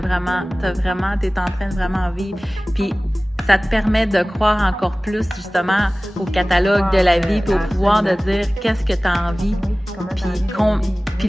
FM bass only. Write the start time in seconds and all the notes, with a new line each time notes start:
0.03 G#1
0.75 G#1
1.12 G#1
1.71 D#1
1.95 G#1
2.67 G#1
3.04 G#1
3.63 D#1
3.87 G#1
4.59 G#1
5.20 D#2
5.79 G#1
6.51 G#1
6.88 G#1
7.47 D#1
7.71 G#1
8.43 G#1
8.80 G#1
9.39 D#1
9.63 G#1
10.35 G#1
10.72 G#1